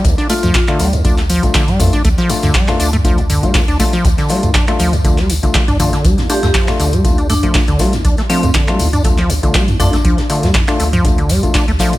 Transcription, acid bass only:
X:1
M:4/4
L:1/16
Q:"Swing 16ths" 1/4=120
K:Dm
V:1 name="Acid bass" clef=bass
D,, D A, F, D,, D, G, D,, D A, F, D,, D, G, D,, D | A, F, D,, D, G, D,, D A, F, D,, D, G, D,, D A, F, | D,, D, G, D,, D A, F, D,, D, G, D, D, D, D D, D, | G, D,, D A, F, D,, D, G, D,, D A, F, D,, D, G, D,, |
D A, F, D,, D, G, D,, D A, F, D,, D, G, D,, D A, | F, D,, D, G, D,, D A, F, D,, D, G, D,, D A, F, D,, |]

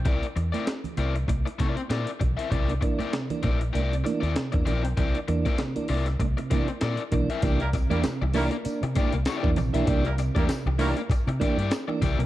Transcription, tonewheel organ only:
X:1
M:4/4
L:1/16
Q:"Swing 16ths" 1/4=98
K:Cmix
V:1 name="Tonewheel organ"
z16 | C, [B,D] [E,B,D] z C, [E,B,D] [B,D] z [B,D] C, [E,B,D] z C, [E,B,D] [B,D] z | C, [B,D] [E,B,D] z C, [E,B,D] [B,D] z [B,D] C, [E,B,D] z3 [E,B,D] z | [E,B,D] z C, [E,B,D] C, z [E,B,D] [B,D] [B,D] C, [B,D] z2 [E,B,D] C, [E,B,D] |
[E,B,D] z C, [E,B,D] C, z [E,B,D] [B,D] z2 [E,B,D] z2 [E,B,D] z C, |]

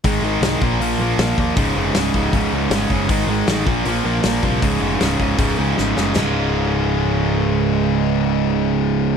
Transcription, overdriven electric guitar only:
X:1
M:4/4
L:1/8
Q:1/4=157
K:Db
V:1 name="Overdriven electric guitar" clef=bass
[A,,E,A,] [A,,E,A,] [A,,E,A,] [B,,F,B,] [B,,F,B,] [B,,F,B,] [B,,F,B,] [B,,F,B,] | [D,,A,,D,] [D,,A,,D,] [D,,A,,D,] [D,,A,,D,] [D,,A,,D,] [D,,A,,D,] [D,,A,,D,] [D,,A,,D,] | [A,,E,A,] [A,,E,A,] [A,,E,A,] [B,,F,B,] [B,,F,B,] [B,,F,B,] [B,,F,B,] [B,,F,B,] | [D,,A,,D,] [D,,A,,D,] [D,,A,,D,] [D,,A,,D,] [D,,A,,D,] [D,,A,,D,] [D,,A,,D,] [D,,A,,D,] |
[D,,A,,D,]8- | [D,,A,,D,]8 |]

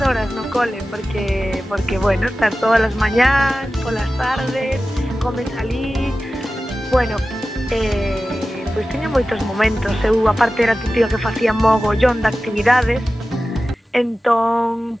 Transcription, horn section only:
X:1
M:4/4
L:1/16
Q:"Swing 16ths" 1/4=122
K:F
V:1 name="Horn section"
z16 | [=B,F=B]2 z [A,FA]3 z2 [G,DEG] [B,FB] z [DABd] z4 | z16 | [CFAc]2 z [A,FA]3 z2 [G,CEG] [A,FA] z [A,FA] z4 |
z16 | [=B,F=B]2 z [A,FA]3 z2 [G,DEG] [A,FA] z [A,FA] z4 | z16 |]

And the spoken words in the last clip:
horas no cole porque porque bueno, estar todas as mañás, polas tardes, comes alí. Bueno, eh, pois teño moitos momentos. Eu a parte era típica que facía mogollón de actividades. Entón